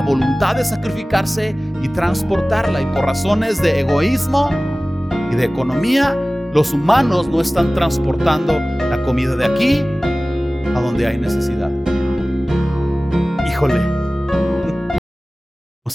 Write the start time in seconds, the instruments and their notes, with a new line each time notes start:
Already playing: fretless electric bass G#1, steel-string acoustic guitar G#3 A#3 D#4 A#4, upright piano G#5
0.19 fretless electric bass G#1, upright piano G#5
0.54 upright piano F5
0.82 steel-string acoustic guitar G#3 A#3 D#4 A#4, upright piano D#5
1.12 fretless electric bass G#1, steel-string acoustic guitar D#4 A#4
1.16 steel-string acoustic guitar A#3
1.74 steel-string acoustic guitar A#3 D#4 A#4
2.04 fretless electric bass F#1, steel-string acoustic guitar G#3 A#3 D#4
2.08 steel-string acoustic guitar A#4
2.34 fretless electric bass F1, upright piano C#5
2.64 fretless electric bass F#1, steel-string acoustic guitar F#3 C#4 D#4 A#4, upright piano D#5
2.96 upright piano F5
3.27 steel-string acoustic guitar F#3 C#4 D#4 A#4
3.57 fretless electric bass F#1, steel-string acoustic guitar C#4 D#4 A#4, upright piano C#5
3.89 upright piano D#5
4.19 steel-string acoustic guitar C#4 D#4 A#4
4.46 steel-string acoustic guitar F#3, upright piano F5
4.50 fretless electric bass G#1, steel-string acoustic guitar C#4 D#4 A#4, upright piano D#5
4.80 fretless electric bass F#1
5.10 fretless electric bass A#1, steel-string acoustic guitar A#2 G#3 C#4 F4 A#4, upright piano F5
5.72 steel-string acoustic guitar G#3 C#4 F4 A#4, upright piano D#5
6.03 fretless electric bass A#1, steel-string acoustic guitar C#4 F4 A#4, upright piano C#5
6.64 steel-string acoustic guitar C#4 F4 A#4
6.94 fretless electric bass G#1, steel-string acoustic guitar G#3 C#4 F4 A#4
7.26 fretless electric bass C2
7.56 fretless electric bass C#2, steel-string acoustic guitar C#3 G#3 C4 F4 G#4
8.19 steel-string acoustic guitar C#3 G#3 C4 F4 G#4
8.49 fretless electric bass C#2, steel-string acoustic guitar C4 F4 G#4, upright piano F5
8.79 steel-string acoustic guitar G#3 C4 F4 G#4, upright piano D#5
9.41 fretless electric bass A#1, steel-string acoustic guitar C#3 G#3 F4 G#4, upright piano C#5
9.72 fretless electric bass G#1, steel-string acoustic guitar F4 G#4
10.02 fretless electric bass C#2, steel-string acoustic guitar C#3 G#3 C4 F4 G#4, upright piano F5
10.64 steel-string acoustic guitar C#3 G#3 C4 F4 G#4
10.94 fretless electric bass C#2, steel-string acoustic guitar C4 F4 G#4
11.24 steel-string acoustic guitar G#3 C4 F4 G#4
11.86 fretless electric bass C2, steel-string acoustic guitar G#3 C4 F4 G#4
12.17 fretless electric bass C2, steel-string acoustic guitar C4 F4 G#4
12.48 fretless electric bass C#2, steel-string acoustic guitar C#3 F3 G#3 F4 A#4
13.11 steel-string acoustic guitar C#3 F3 G#3 F4 A#4
13.39 fretless electric bass C#2, steel-string acoustic guitar F4 A#4, upright piano F5
13.43 steel-string acoustic guitar G#3
13.69 steel-string acoustic guitar F3 G#3 F4, upright piano D#5
13.73 steel-string acoustic guitar A#4
14.28 fretless electric bass C2, upright piano C#5
14.33 steel-string acoustic guitar F3 G#3 F4 A#4
14.62 fretless electric bass A#1, steel-string acoustic guitar G#3 F4 A#4
14.90 fretless electric bass C#2, steel-string acoustic guitar C#3 F3, upright piano F5
14.94 steel-string acoustic guitar G#3 F4 A#4